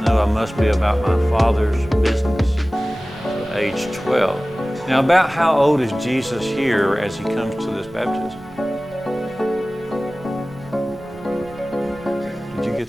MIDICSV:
0, 0, Header, 1, 7, 480
1, 0, Start_track
1, 0, Key_signature, 3, "minor"
1, 0, Tempo, 666667
1, 45, Time_signature, 4, 2, 24, 8
1, 9209, End_track
2, 0, Start_track
2, 0, Title_t, "Marimba"
2, 0, Program_c, 0, 12
2, 46, Note_on_c, 0, 77, 100
2, 232, Note_off_c, 0, 77, 0
2, 421, Note_on_c, 0, 73, 77
2, 503, Note_off_c, 0, 73, 0
2, 660, Note_on_c, 0, 71, 86
2, 742, Note_off_c, 0, 71, 0
2, 766, Note_on_c, 0, 69, 78
2, 870, Note_off_c, 0, 69, 0
2, 1006, Note_on_c, 0, 68, 81
2, 1111, Note_off_c, 0, 68, 0
2, 1380, Note_on_c, 0, 69, 83
2, 1462, Note_off_c, 0, 69, 0
2, 1485, Note_on_c, 0, 73, 87
2, 1837, Note_off_c, 0, 73, 0
2, 1965, Note_on_c, 0, 78, 90
2, 2152, Note_off_c, 0, 78, 0
2, 2339, Note_on_c, 0, 74, 69
2, 2422, Note_off_c, 0, 74, 0
2, 2580, Note_on_c, 0, 73, 74
2, 2662, Note_off_c, 0, 73, 0
2, 2686, Note_on_c, 0, 71, 75
2, 2790, Note_off_c, 0, 71, 0
2, 2926, Note_on_c, 0, 69, 83
2, 3030, Note_off_c, 0, 69, 0
2, 3300, Note_on_c, 0, 71, 73
2, 3382, Note_off_c, 0, 71, 0
2, 3885, Note_on_c, 0, 76, 91
2, 4072, Note_off_c, 0, 76, 0
2, 4260, Note_on_c, 0, 73, 72
2, 4342, Note_off_c, 0, 73, 0
2, 4500, Note_on_c, 0, 71, 74
2, 4582, Note_off_c, 0, 71, 0
2, 4606, Note_on_c, 0, 69, 73
2, 4710, Note_off_c, 0, 69, 0
2, 4846, Note_on_c, 0, 68, 73
2, 4951, Note_off_c, 0, 68, 0
2, 5220, Note_on_c, 0, 69, 75
2, 5302, Note_off_c, 0, 69, 0
2, 5326, Note_on_c, 0, 73, 80
2, 5677, Note_off_c, 0, 73, 0
2, 5806, Note_on_c, 0, 78, 91
2, 5993, Note_off_c, 0, 78, 0
2, 6179, Note_on_c, 0, 74, 71
2, 6262, Note_off_c, 0, 74, 0
2, 6420, Note_on_c, 0, 73, 76
2, 6502, Note_off_c, 0, 73, 0
2, 6525, Note_on_c, 0, 71, 76
2, 6630, Note_off_c, 0, 71, 0
2, 6765, Note_on_c, 0, 69, 80
2, 6870, Note_off_c, 0, 69, 0
2, 7140, Note_on_c, 0, 71, 74
2, 7222, Note_off_c, 0, 71, 0
2, 7725, Note_on_c, 0, 73, 93
2, 7912, Note_off_c, 0, 73, 0
2, 8099, Note_on_c, 0, 71, 69
2, 8181, Note_off_c, 0, 71, 0
2, 8340, Note_on_c, 0, 73, 81
2, 8422, Note_off_c, 0, 73, 0
2, 8445, Note_on_c, 0, 71, 74
2, 8550, Note_off_c, 0, 71, 0
2, 8685, Note_on_c, 0, 73, 75
2, 8790, Note_off_c, 0, 73, 0
2, 9059, Note_on_c, 0, 71, 78
2, 9142, Note_off_c, 0, 71, 0
2, 9165, Note_on_c, 0, 73, 82
2, 9209, Note_off_c, 0, 73, 0
2, 9209, End_track
3, 0, Start_track
3, 0, Title_t, "Synth stab"
3, 0, Program_c, 1, 62
3, 43, Note_on_c, 1, 56, 95
3, 46, Note_on_c, 1, 61, 87
3, 48, Note_on_c, 1, 65, 104
3, 198, Note_off_c, 1, 56, 0
3, 199, Note_off_c, 1, 61, 0
3, 201, Note_off_c, 1, 65, 0
3, 418, Note_on_c, 1, 56, 79
3, 420, Note_on_c, 1, 61, 72
3, 422, Note_on_c, 1, 65, 90
3, 549, Note_off_c, 1, 56, 0
3, 551, Note_off_c, 1, 61, 0
3, 552, Note_off_c, 1, 65, 0
3, 763, Note_on_c, 1, 56, 77
3, 765, Note_on_c, 1, 61, 69
3, 767, Note_on_c, 1, 65, 82
3, 918, Note_off_c, 1, 56, 0
3, 919, Note_off_c, 1, 61, 0
3, 920, Note_off_c, 1, 65, 0
3, 1003, Note_on_c, 1, 56, 94
3, 1005, Note_on_c, 1, 61, 86
3, 1007, Note_on_c, 1, 65, 100
3, 1158, Note_off_c, 1, 56, 0
3, 1159, Note_off_c, 1, 61, 0
3, 1160, Note_off_c, 1, 65, 0
3, 1376, Note_on_c, 1, 56, 80
3, 1378, Note_on_c, 1, 61, 70
3, 1380, Note_on_c, 1, 65, 85
3, 1508, Note_off_c, 1, 56, 0
3, 1510, Note_off_c, 1, 61, 0
3, 1511, Note_off_c, 1, 65, 0
3, 1616, Note_on_c, 1, 56, 77
3, 1618, Note_on_c, 1, 61, 67
3, 1620, Note_on_c, 1, 65, 82
3, 1749, Note_off_c, 1, 56, 0
3, 1749, Note_off_c, 1, 61, 0
3, 1751, Note_off_c, 1, 65, 0
3, 1961, Note_on_c, 1, 57, 89
3, 1964, Note_on_c, 1, 61, 81
3, 1966, Note_on_c, 1, 66, 102
3, 2117, Note_off_c, 1, 57, 0
3, 2119, Note_off_c, 1, 61, 0
3, 2120, Note_off_c, 1, 66, 0
3, 2337, Note_on_c, 1, 57, 77
3, 2339, Note_on_c, 1, 61, 69
3, 2341, Note_on_c, 1, 66, 89
3, 2469, Note_off_c, 1, 57, 0
3, 2470, Note_off_c, 1, 61, 0
3, 2471, Note_off_c, 1, 66, 0
3, 2682, Note_on_c, 1, 57, 74
3, 2684, Note_on_c, 1, 61, 66
3, 2687, Note_on_c, 1, 66, 81
3, 2838, Note_off_c, 1, 57, 0
3, 2839, Note_off_c, 1, 61, 0
3, 2840, Note_off_c, 1, 66, 0
3, 2922, Note_on_c, 1, 57, 90
3, 2924, Note_on_c, 1, 61, 80
3, 2927, Note_on_c, 1, 66, 102
3, 3078, Note_off_c, 1, 57, 0
3, 3079, Note_off_c, 1, 61, 0
3, 3080, Note_off_c, 1, 66, 0
3, 3298, Note_on_c, 1, 57, 77
3, 3300, Note_on_c, 1, 61, 66
3, 3302, Note_on_c, 1, 66, 81
3, 3429, Note_off_c, 1, 57, 0
3, 3430, Note_off_c, 1, 61, 0
3, 3431, Note_off_c, 1, 66, 0
3, 3538, Note_on_c, 1, 57, 74
3, 3539, Note_on_c, 1, 61, 67
3, 3542, Note_on_c, 1, 66, 76
3, 3669, Note_off_c, 1, 57, 0
3, 3670, Note_off_c, 1, 61, 0
3, 3671, Note_off_c, 1, 66, 0
3, 3881, Note_on_c, 1, 57, 90
3, 3884, Note_on_c, 1, 61, 82
3, 3886, Note_on_c, 1, 64, 105
3, 4037, Note_off_c, 1, 57, 0
3, 4039, Note_off_c, 1, 61, 0
3, 4040, Note_off_c, 1, 64, 0
3, 4257, Note_on_c, 1, 57, 79
3, 4259, Note_on_c, 1, 61, 73
3, 4261, Note_on_c, 1, 64, 87
3, 4389, Note_off_c, 1, 57, 0
3, 4390, Note_off_c, 1, 61, 0
3, 4391, Note_off_c, 1, 64, 0
3, 4603, Note_on_c, 1, 57, 74
3, 4605, Note_on_c, 1, 61, 70
3, 4607, Note_on_c, 1, 64, 79
3, 4758, Note_off_c, 1, 57, 0
3, 4759, Note_off_c, 1, 61, 0
3, 4760, Note_off_c, 1, 64, 0
3, 4843, Note_on_c, 1, 57, 92
3, 4845, Note_on_c, 1, 61, 83
3, 4847, Note_on_c, 1, 64, 97
3, 4998, Note_off_c, 1, 57, 0
3, 4999, Note_off_c, 1, 61, 0
3, 5000, Note_off_c, 1, 64, 0
3, 5216, Note_on_c, 1, 57, 76
3, 5218, Note_on_c, 1, 61, 71
3, 5221, Note_on_c, 1, 64, 85
3, 5348, Note_off_c, 1, 57, 0
3, 5349, Note_off_c, 1, 61, 0
3, 5351, Note_off_c, 1, 64, 0
3, 5457, Note_on_c, 1, 57, 75
3, 5459, Note_on_c, 1, 61, 64
3, 5462, Note_on_c, 1, 64, 80
3, 5589, Note_off_c, 1, 57, 0
3, 5590, Note_off_c, 1, 61, 0
3, 5591, Note_off_c, 1, 64, 0
3, 5803, Note_on_c, 1, 57, 91
3, 5805, Note_on_c, 1, 61, 82
3, 5807, Note_on_c, 1, 66, 101
3, 5958, Note_off_c, 1, 57, 0
3, 5959, Note_off_c, 1, 61, 0
3, 5960, Note_off_c, 1, 66, 0
3, 6177, Note_on_c, 1, 57, 78
3, 6179, Note_on_c, 1, 61, 75
3, 6181, Note_on_c, 1, 66, 86
3, 6309, Note_off_c, 1, 57, 0
3, 6310, Note_off_c, 1, 61, 0
3, 6311, Note_off_c, 1, 66, 0
3, 6523, Note_on_c, 1, 57, 72
3, 6525, Note_on_c, 1, 61, 68
3, 6527, Note_on_c, 1, 66, 84
3, 6678, Note_off_c, 1, 57, 0
3, 6679, Note_off_c, 1, 61, 0
3, 6680, Note_off_c, 1, 66, 0
3, 6762, Note_on_c, 1, 57, 92
3, 6764, Note_on_c, 1, 61, 80
3, 6766, Note_on_c, 1, 66, 100
3, 6918, Note_off_c, 1, 57, 0
3, 6918, Note_off_c, 1, 61, 0
3, 6920, Note_off_c, 1, 66, 0
3, 7136, Note_on_c, 1, 57, 74
3, 7139, Note_on_c, 1, 61, 68
3, 7141, Note_on_c, 1, 66, 82
3, 7269, Note_off_c, 1, 57, 0
3, 7270, Note_off_c, 1, 61, 0
3, 7271, Note_off_c, 1, 66, 0
3, 7376, Note_on_c, 1, 57, 74
3, 7379, Note_on_c, 1, 61, 65
3, 7381, Note_on_c, 1, 66, 77
3, 7509, Note_off_c, 1, 57, 0
3, 7510, Note_off_c, 1, 61, 0
3, 7511, Note_off_c, 1, 66, 0
3, 7721, Note_on_c, 1, 56, 95
3, 7724, Note_on_c, 1, 61, 85
3, 7726, Note_on_c, 1, 65, 104
3, 7877, Note_off_c, 1, 56, 0
3, 7879, Note_off_c, 1, 61, 0
3, 7880, Note_off_c, 1, 65, 0
3, 8097, Note_on_c, 1, 56, 76
3, 8099, Note_on_c, 1, 61, 71
3, 8101, Note_on_c, 1, 65, 85
3, 8229, Note_off_c, 1, 56, 0
3, 8230, Note_off_c, 1, 61, 0
3, 8231, Note_off_c, 1, 65, 0
3, 8442, Note_on_c, 1, 56, 74
3, 8444, Note_on_c, 1, 61, 67
3, 8446, Note_on_c, 1, 65, 82
3, 8598, Note_off_c, 1, 56, 0
3, 8599, Note_off_c, 1, 61, 0
3, 8600, Note_off_c, 1, 65, 0
3, 8682, Note_on_c, 1, 56, 89
3, 8684, Note_on_c, 1, 61, 85
3, 8687, Note_on_c, 1, 65, 99
3, 8838, Note_off_c, 1, 56, 0
3, 8839, Note_off_c, 1, 61, 0
3, 8840, Note_off_c, 1, 65, 0
3, 9056, Note_on_c, 1, 56, 79
3, 9059, Note_on_c, 1, 61, 72
3, 9061, Note_on_c, 1, 65, 83
3, 9189, Note_off_c, 1, 56, 0
3, 9190, Note_off_c, 1, 61, 0
3, 9191, Note_off_c, 1, 65, 0
3, 9209, End_track
4, 0, Start_track
4, 0, Title_t, "Analog synth pad"
4, 0, Program_c, 2, 89
4, 0, Note_on_c, 2, 49, 85
4, 45, Note_on_c, 2, 56, 73
4, 46, Note_on_c, 2, 53, 74
4, 46, Note_on_c, 2, 65, 93
4, 1937, Note_off_c, 2, 49, 0
4, 1946, Note_off_c, 2, 53, 0
4, 1946, Note_off_c, 2, 56, 0
4, 1946, Note_off_c, 2, 65, 0
4, 1965, Note_on_c, 2, 49, 81
4, 1965, Note_on_c, 2, 54, 70
4, 1965, Note_on_c, 2, 57, 69
4, 1965, Note_on_c, 2, 66, 86
4, 3866, Note_off_c, 2, 54, 0
4, 3866, Note_off_c, 2, 66, 0
4, 3885, Note_on_c, 2, 52, 70
4, 3886, Note_on_c, 2, 64, 83
4, 5777, Note_off_c, 2, 49, 0
4, 5786, Note_off_c, 2, 52, 0
4, 5786, Note_off_c, 2, 64, 0
4, 5804, Note_on_c, 2, 49, 83
4, 5805, Note_on_c, 2, 54, 73
4, 5805, Note_on_c, 2, 66, 88
4, 7697, Note_off_c, 2, 57, 0
4, 7706, Note_off_c, 2, 54, 0
4, 7706, Note_off_c, 2, 66, 0
4, 7726, Note_on_c, 2, 53, 73
4, 7726, Note_on_c, 2, 56, 72
4, 7726, Note_on_c, 2, 65, 87
4, 9209, Note_off_c, 2, 49, 0
4, 9209, Note_off_c, 2, 53, 0
4, 9209, Note_off_c, 2, 56, 0
4, 9209, Note_off_c, 2, 65, 0
4, 9209, End_track
5, 0, Start_track
5, 0, Title_t, "808-style bass"
5, 0, Program_c, 3, 38
5, 46, Note_on_c, 3, 37, 110
5, 254, Note_off_c, 3, 37, 0
5, 420, Note_on_c, 3, 37, 92
5, 721, Note_off_c, 3, 37, 0
5, 765, Note_on_c, 3, 38, 90
5, 974, Note_off_c, 3, 38, 0
5, 1006, Note_on_c, 3, 37, 104
5, 1332, Note_off_c, 3, 37, 0
5, 1380, Note_on_c, 3, 37, 90
5, 1680, Note_off_c, 3, 37, 0
5, 1723, Note_on_c, 3, 37, 100
5, 1933, Note_off_c, 3, 37, 0
5, 9209, End_track
6, 0, Start_track
6, 0, Title_t, "Downlifter"
6, 0, Program_c, 4, 103
6, 1964, Note_on_c, 4, 60, 77
6, 5805, Note_off_c, 4, 60, 0
6, 9209, End_track
7, 0, Start_track
7, 0, Title_t, "Drums"
7, 45, Note_on_c, 9, 42, 67
7, 46, Note_on_c, 9, 36, 113
7, 47, Note_on_c, 9, 60, 63
7, 117, Note_off_c, 9, 42, 0
7, 118, Note_off_c, 9, 36, 0
7, 119, Note_off_c, 9, 60, 0
7, 287, Note_on_c, 9, 60, 49
7, 359, Note_off_c, 9, 60, 0
7, 419, Note_on_c, 9, 60, 76
7, 491, Note_off_c, 9, 60, 0
7, 526, Note_on_c, 9, 42, 77
7, 598, Note_off_c, 9, 42, 0
7, 767, Note_on_c, 9, 61, 74
7, 839, Note_off_c, 9, 61, 0
7, 1005, Note_on_c, 9, 42, 86
7, 1006, Note_on_c, 9, 36, 94
7, 1007, Note_on_c, 9, 60, 75
7, 1077, Note_off_c, 9, 42, 0
7, 1078, Note_off_c, 9, 36, 0
7, 1079, Note_off_c, 9, 60, 0
7, 1248, Note_on_c, 9, 60, 76
7, 1320, Note_off_c, 9, 60, 0
7, 1380, Note_on_c, 9, 36, 79
7, 1452, Note_off_c, 9, 36, 0
7, 1483, Note_on_c, 9, 42, 81
7, 1485, Note_on_c, 9, 38, 114
7, 1491, Note_on_c, 9, 37, 90
7, 1555, Note_off_c, 9, 42, 0
7, 1557, Note_off_c, 9, 38, 0
7, 1563, Note_off_c, 9, 37, 0
7, 1619, Note_on_c, 9, 60, 52
7, 1691, Note_off_c, 9, 60, 0
7, 1723, Note_on_c, 9, 36, 101
7, 1729, Note_on_c, 9, 61, 80
7, 1795, Note_off_c, 9, 36, 0
7, 1801, Note_off_c, 9, 61, 0
7, 1859, Note_on_c, 9, 38, 65
7, 1931, Note_off_c, 9, 38, 0
7, 9209, End_track
0, 0, End_of_file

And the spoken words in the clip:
know I must be about my Father's business? So, age 12. Now, about how old is Jesus here as he comes to this baptism? Did you get